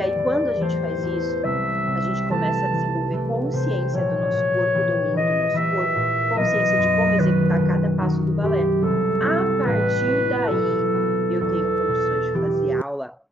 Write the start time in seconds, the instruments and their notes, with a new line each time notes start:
Already playing: harp A1 E2 E3 A3 G4, clarinet D5
0.18 harp E3
0.60 harp E3 A3 G4, clarinet C5
1.02 harp E2
1.44 harp C2, clarinet E5
1.87 harp C3
2.30 harp E3 A3 A4, clarinet A5
2.73 harp E3
3.13 harp E3 A3 A4
3.52 harp C3, clarinet C5
3.93 harp A#1, clarinet C#5
4.33 harp A#2
4.74 harp E3 A#3 G4
5.14 harp E3, clarinet D#5
5.53 harp E3 A#3, clarinet E5
5.58 harp G4
5.95 harp A#2
6.36 harp B1, clarinet D#5
6.78 harp F#2
7.18 harp D#3 D#4 F#4, clarinet B4
7.59 harp D#3
8.01 harp D#3 D#4 F#4
8.42 harp F#2, clarinet G4
8.82 harp C2, clarinet A4
9.22 harp C4 E4
9.66 harp A1, clarinet B4
10.07 harp C4 F#4
10.47 harp B1, clarinet A4
10.94 harp B3 F#4
11.40 harp E2, clarinet A4
11.88 harp B2
12.34 harp E3 B3 G4, clarinet G4